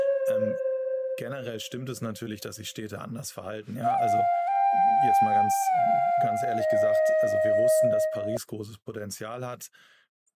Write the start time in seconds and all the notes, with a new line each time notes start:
0.00 C#5
0.23 C5
3.84 F5
3.91 G5
3.99 F5
4.48 G5
5.63 F5
6.60 D#5